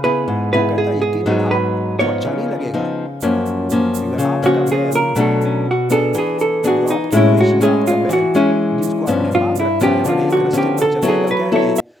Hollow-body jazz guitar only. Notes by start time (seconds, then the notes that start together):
0.04 B4
0.53 B4
0.78 G#4
1.02 G#4
1.51 B4
1.99 C#5
4.46 F#4
4.72 G#4
4.95 A#4
5.21 A4
5.45 C#4
5.71 F#4
5.92 A4
6.18 G#4
6.41 A4
6.68 F#4
6.91 D#4
7.17 E4
7.40 F#4
7.63 G#4
7.87 F4
8.13 F#4
8.36 C#4
9.35 F4
9.60 E4
9.83 G4
10.09 F4
10.32 F#4
10.58 G4
10.82 A4
11.08 G#4
11.31 B4
11.56 C#5